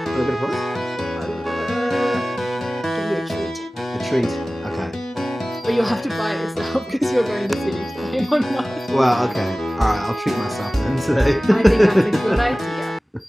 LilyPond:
<<
  \new Staff \with { instrumentName = "Trumpet" } { \time 7/4 \key e \major \tempo 4 = 129 gis'4. b'4 r8 cis''4 cis''4 b'8 b'4 r8 | r1. r4 | r1. r8 gis'8~ | gis'4. fis'8 e'4 dis'8. e'16 fis'4 gis'4 a'4 | }
  \new Staff \with { instrumentName = "Twelve-string acoustic guitar" } { \time 7/4 \key e \major e'4 fis'8 e'8 cis'8 cis'4 b8 cis'8 e'8 b8 cis'8 e'4 | e'4 fis'8 e'8 cis'8 cis'4 b8 cis'8 e'8 b8 cis'8 e'4 | e'4 fis'8 e'8 cis'8 cis'4 b8 cis'8 e'8 b8 cis'8 e'4 | e'4 fis'8 e'8 cis'8 cis'4 b8 cis'8 e'8 b8 cis'8 e'4 | }
  \new Staff \with { instrumentName = "Baritone saxophone" } { \clef bass \time 7/4 \key e \major e,8 r8 b,4 e,4 e,8 r8 b,4 b,4 e4 | e,8 r8 b,4 e,4 e,8 r8 b,4 b,4 e4 | e,8 r8 b,4 e,4 e,8 r8 b,4 b,8 gis,8 fis,8 e,8 | e,8 r8 b,4 e,4 e,8 r8 b,4 b,4 e4 | }
  \new DrumStaff \with { instrumentName = "Drums" } \drummode { \time 7/4 r4 r4 r4 r4 r4 r4 r4 | r4 r4 r4 r4 r4 r4 r4 | r4 r4 r4 r4 r4 r4 r4 | <hh bd>8 hh8 <hh sn>8 hh8 <hh bd>8 hh8 <hh bd>8 hh8 <hh bd>8 hh8 <hh sn>8 <hh bd>8 hh8 hh8 | }
>>